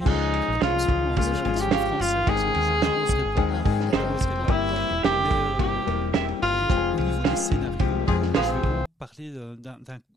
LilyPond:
<<
  \new Staff \with { instrumentName = "Clean electric guitar" } { \time 4/4 \key des \lydian \tempo 4 = 108 r4 <aes' des'' f''>8 r4. <aes' des'' f''>8 r8 | r4 <aes' c'' ees''>8 r4. <aes' c'' ees''>8 r8 | r4 <g' bes' e''>8 r4. <g' bes' e''>8 r8 | r4 <aes' c'' f''>8 r4. <aes' c'' f''>8 r8 | }
  \new Staff \with { instrumentName = "Tenor saxophone" } { \time 4/4 \key des \lydian ees'4 f'4 f'8. g'8. f'8 | aes'2~ aes'8 r8 c'4 | e'4 g'4 g'4 r8 f'8~ | f'8 r2 r8 c'4 | }
  \new Staff \with { instrumentName = "Grand piano" } { \time 4/4 \key des \lydian <f aes des' f' aes'>8. r16 <f aes des' ees' f' aes'>8. r16 <f aes des' f' aes'>8 <f aes des' f' aes'>8 <f aes des' f' g'>8. r16 | <ees aes ces' c' ees' aes'>8. r16 <ees aes c' ees' aes'>8. r16 <ees aes c' ees' aes'>8 <ees aes c' ees' aes'>8 <ees aes c' ees' bes'>8. r16 | <g bes c' e' g'>8. r16 <g bes c' e' g'>8. r16 <g bes c' e' g'>8 <g bes c' e' bes'>8 <g bes c' ees' e' g'>8. r16 | <f aes c' f' g' aes'>8. r16 <f aes c' f' aes'>8. r16 <f aes c' f' g'>8 <f aes c' f' aes'>8 <f aes c' f' g' aes'>8. r16 | }
  \new Staff \with { instrumentName = "Horn section" } { \time 4/4 \key des \lydian r1 | r1 | r1 | r2 r8 <f c' aes'>16 r16 <f c' aes'>8. r16 | }
  \new Staff \with { instrumentName = "Fingered electric bass" } { \clef bass \time 4/4 \key des \lydian des,8. bes,,16 c,8 des,4 aes,,4 g,,8 | aes,,8 ees,8. r16 c,16 aes,,16 ees,8 aes,8 g,,8 f,,8 | g,,8. e,,16 f,,8 g,,4 e,,4 g,,8 | f,,8 c,8. r16 aes,,16 f,,16 c,8 f,8 bes,,8 c,8 | }
  \new DrumStaff \with { instrumentName = "Drums" } \drummode { \time 4/4 <cymc bd>8 cymr8 <cymr sn>8 <bd cymr>8 <bd cymr>8 cymr8 <cymr sn>16 cymr16 cymr8 | <bd cymr>8 cymr8 <cymr sn>8 <bd cymr>8 <bd cymr>8 <bd cymr>16 sn16 <cymr sn>8 <bd cymr>16 cymr16 | <bd cymr>8 cymr8 <cymr sn>8 <bd cymr>8 <bd cymr>8 cymr8 <cymr sn>16 cymr16 <hho cymr>8 | <hhp bd cymr>8 cymr8 <cymr sn>8 <bd cymr>8 <bd cymr>8 <bd cymr>16 sn16 <cymr sn>8 <bd cymr>8 | }
>>